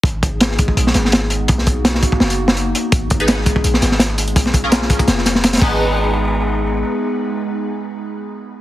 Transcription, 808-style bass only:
X:1
M:4/4
L:1/8
Q:"Swing 16ths" 1/4=167
K:G#dor
V:1 name="808-style bass" clef=bass
G,,,4 A,,, G,,,3 | B,,,3 z F,,,3 z | G,,,4 A,,, G,,,3 | A,,,3 z E,,,3 G,,,- |
G,,,6 z2 | z8 |]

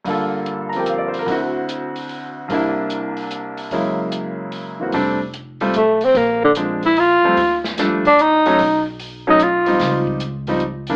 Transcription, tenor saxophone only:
X:1
M:3/4
L:1/8
Q:"Swing" 1/4=148
K:Gdor
V:1 name="Tenor saxophone"
z6 | z6 | z6 | z6 |
z4 A, C | B, D, z E F2- | F z2 D _E2- | _E z2 ^D F2- |
F z4 z |]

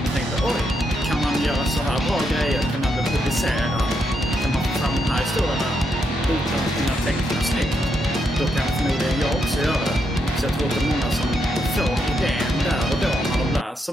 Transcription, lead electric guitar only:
X:1
M:4/4
L:1/16
Q:1/4=141
K:Ebphr
V:1 name="Lead electric guitar"
z3 d' b d' b a b a g a b4 | z2 [bd']2 [bd']2 b2 z2 g2 a2 b2 | d'6 b2 a2 g2 b4- | b8 z8 |
z4 B2 d6 e2 e2 | g3 f3 e2 e2 c2 B3 z | z4 B2 d2 e2 g4 a2 | g2 e4 d2 e2 c2 B3 z |]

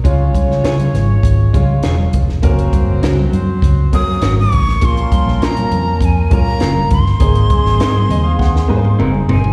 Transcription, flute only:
X:1
M:4/4
L:1/16
Q:1/4=100
K:Db
V:1 name="Flute"
z16 | z8 z2 e'3 d'3 | c'4 b4 a2 b4 c'2- | c'12 z2 a2 |]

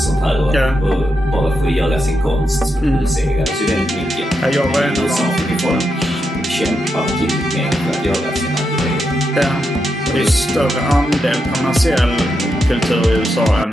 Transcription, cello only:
X:1
M:4/4
L:1/16
Q:"Swing 16ths" 1/4=141
K:Dm
V:1 name="Cello"
z16 | z16 | G4 F3 E4- E F4 | G4 F3 E4- E F4 |
A4 G3 F4- F G4 | A4 G3 F4- F G4 | F4 E3 D4- D F4 | E4 D3 C4- C D4 |]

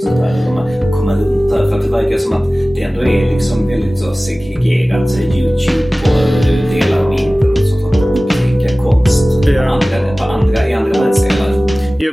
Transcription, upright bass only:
X:1
M:4/4
L:1/16
Q:"Swing 16ths" 1/4=80
K:Em
V:1 name="Upright bass" clef=bass
E,,,4 F,,,4 G,,,3 z =F,,,4 | E,,,4 F,,,4 B,,,4 =F,,,4 | E,,,4 F,,,3 z G,,,3 z B,,,4 | E,,,4 F,,,3 z D,,3 z ^C,,4 |]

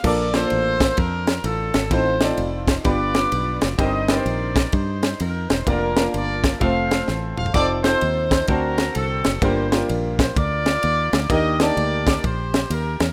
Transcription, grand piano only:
X:1
M:4/4
L:1/8
Q:"Swing" 1/4=128
K:Bb
V:1 name="Grand piano"
[B,DFAB] [B,DFAc]3 z4 | [CEFAc] [CEFAd]3 [=B,DFG=B]3 z | [CEGBc] [CEGB_c=c]3 z4 | [B,DFBd] [B,DFBf]3 [A,CFAc]3 z |
[CEFAc] [CEFAc]3 [CD^Fca]3 z | [B,DFGB] [B,DFGB]3 z4 | [B,DEGB] [B,DEGa]3 z4 |]
V:2 name="Grand piano" clef=bass
B,,3 z4 z | A,,3 z G,,3 z | G,,3 z4 z | z8 |
z4 D,3 z | G,,3 z4 z | E,3 z4 z |]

